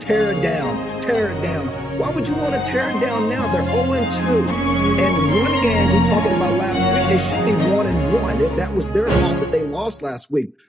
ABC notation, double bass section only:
X:1
M:2/4
L:1/8
Q:1/4=106
K:Db
V:1 name="Double bass section" clef=bass
D,,2 A,,,2 | G,,,2 B,,,2 | G,,,2 A,,,2 | F,,,2 F,,2 |
F,,,2 G,,,2 | F,,,2 A,,,2 | G,,,2 A,,,2 | D,,3 z |
D,, z3 |]